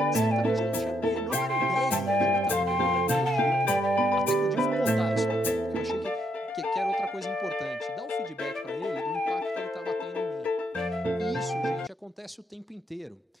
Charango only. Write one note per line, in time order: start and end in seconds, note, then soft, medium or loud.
0.00 0.14 B4 soft
0.00 0.14 D5 medium
0.00 0.15 B5 medium
0.14 0.43 E4 medium
0.14 0.43 A4 medium
0.14 0.44 C5 medium
0.14 0.42 E5 medium
0.14 0.44 A5 medium
0.43 0.58 E4 medium
0.43 0.58 A4 medium
0.43 0.59 E5 medium
0.43 0.57 A5 medium
0.58 0.72 E4 medium
0.58 0.73 A4 medium
0.58 0.73 A5 medium
0.73 1.01 E4 medium
0.73 1.02 A4 medium
0.73 1.01 E5 medium
0.73 1.02 A5 medium
1.02 1.17 E4 medium
1.02 1.16 A4 medium
1.02 1.17 E5 medium
1.02 1.15 A5 medium
1.16 1.31 E4 soft
1.16 1.32 A4 soft
1.16 1.32 A5 medium
1.31 1.60 E4 medium
1.31 1.61 G4 medium
1.31 1.60 C5 medium
1.31 1.59 E5 medium
1.31 1.61 G5 medium
1.60 1.76 E4 medium
1.60 1.75 C5 medium
1.60 1.76 E5 medium
1.60 1.74 G5 medium
1.76 1.90 E4 medium
1.76 1.90 C5 medium
1.76 1.91 G5 medium
1.90 2.19 E4 medium
1.90 2.19 C5 medium
1.90 2.18 E5 medium
1.90 2.20 G5 medium
2.20 2.35 E4 medium
2.20 2.34 C5 medium
2.20 2.35 E5 medium
2.20 2.33 G5 medium
2.34 2.49 E4 soft
2.34 2.49 C5 soft
2.34 2.49 G5 medium
2.50 2.78 A4 medium
2.50 2.79 C5 medium
2.50 2.79 F5 medium
2.79 2.94 A4 medium
2.79 2.94 C5 medium
2.79 2.92 F5 medium
2.94 3.08 C5 soft
2.94 3.09 F5 medium
3.08 3.36 A4 medium
3.08 3.37 C5 medium
3.08 3.38 F5 medium
3.38 3.53 A4 medium
3.38 3.52 C5 medium
3.38 3.50 F5 medium
3.52 3.66 C5 soft
3.52 3.67 F5 medium
3.67 3.96 G4 medium
3.67 3.96 B4 medium
3.67 3.96 D5 medium
3.67 3.95 G5 medium
3.67 3.96 B5 medium
3.96 4.12 B4 medium
3.96 4.12 D5 medium
3.96 4.11 G5 medium
3.96 4.10 B5 medium
4.12 4.26 B4 soft
4.12 4.27 D5 medium
4.12 4.26 B5 medium
4.26 4.56 B4 medium
4.26 4.56 D5 medium
4.26 4.55 G5 medium
4.26 4.57 B5 medium
4.57 4.71 B4 medium
4.57 4.71 D5 medium
4.57 4.71 G5 medium
4.57 4.70 B5 medium
4.72 4.86 B4 soft
4.72 4.86 D5 medium
4.72 4.86 B5 medium
4.87 5.16 E4 medium
4.87 5.16 A4 medium
4.87 5.16 C5 medium
4.87 5.15 E5 medium
4.87 5.16 A5 medium
5.16 5.30 E4 medium
5.16 5.30 A4 medium
5.16 5.30 E5 medium
5.16 5.29 A5 medium
5.30 5.45 E4 soft
5.30 5.45 A4 medium
5.30 5.44 A5 medium
5.46 5.74 E4 medium
5.46 5.75 A4 medium
5.46 5.74 E5 medium
5.46 5.75 A5 medium
5.75 5.89 E4 medium
5.75 5.90 A4 medium
5.75 5.89 E5 medium
5.75 5.88 A5 medium
5.90 6.04 E4 soft
5.90 6.03 A4 medium
5.90 6.04 A5 medium
6.04 6.33 A4 medium
6.04 6.34 D5 medium
6.04 6.34 F5 medium
6.34 6.48 A4 medium
6.34 6.48 D5 medium
6.34 6.47 F5 medium
6.48 6.63 D5 soft
6.48 6.62 F5 medium
6.63 6.91 A4 medium
6.63 6.92 D5 medium
6.63 6.92 F5 medium
6.92 7.06 A4 medium
6.92 7.07 D5 medium
6.92 7.06 F5 medium
7.07 7.21 D5 soft
7.07 7.21 F5 medium
7.21 7.49 A4 medium
7.21 7.50 D5 medium
7.21 7.50 F5 medium
7.50 7.65 A4 medium
7.50 7.65 D5 medium
7.50 7.64 F5 medium
7.65 7.80 D5 soft
7.65 7.80 F5 medium
7.80 8.08 A4 medium
7.80 8.09 D5 medium
7.80 8.09 F5 medium
8.09 8.24 A4 medium
8.09 8.24 D5 medium
8.09 8.23 F5 medium
8.24 8.38 D5 soft
8.24 8.39 F5 medium
8.38 8.66 E4 medium
8.38 8.67 A4 medium
8.38 8.68 C5 medium
8.38 8.66 E5 medium
8.38 8.67 A5 medium
8.67 8.82 E4 medium
8.67 8.82 A4 medium
8.67 8.83 E5 medium
8.67 8.81 A5 medium
8.82 8.95 E4 soft
8.82 8.96 A4 soft
8.82 8.96 A5 soft
8.96 9.26 E4 medium
8.96 9.26 A4 medium
8.96 9.25 E5 medium
8.96 9.27 A5 medium
9.26 9.42 E4 medium
9.26 9.41 A4 medium
9.26 9.42 E5 medium
9.26 9.40 A5 medium
9.42 9.56 E4 soft
9.42 9.56 A4 soft
9.42 9.56 A5 soft
9.56 9.84 E4 medium
9.56 9.85 A4 medium
9.56 9.86 C5 medium
9.56 9.84 E5 medium
9.56 9.85 A5 medium
9.85 10.00 E4 medium
9.85 10.00 A4 medium
9.85 10.01 E5 medium
9.85 9.99 A5 medium
10.00 10.14 E4 soft
10.00 10.15 A4 soft
10.00 10.15 A5 soft
10.15 10.43 E4 medium
10.15 10.44 A4 medium
10.15 10.43 E5 medium
10.15 10.44 A5 medium
10.44 10.59 E4 medium
10.44 10.58 A4 medium
10.44 10.60 E5 medium
10.44 10.58 A5 medium
10.59 10.74 E4 soft
10.59 10.73 A4 soft
10.59 10.74 A5 soft
10.74 11.03 A4 medium
10.74 11.04 C5 medium
10.74 11.04 F5 medium
11.04 11.19 A4 medium
11.04 11.20 C5 medium
11.04 11.18 F5 medium
11.20 11.33 C5 soft
11.20 11.34 F5 medium
11.34 11.63 A4 medium
11.34 11.63 C5 medium
11.34 11.64 F5 medium
11.64 11.78 A4 medium
11.64 11.79 C5 medium
11.64 11.78 F5 medium
11.79 11.87 C5 soft
11.79 11.87 F5 medium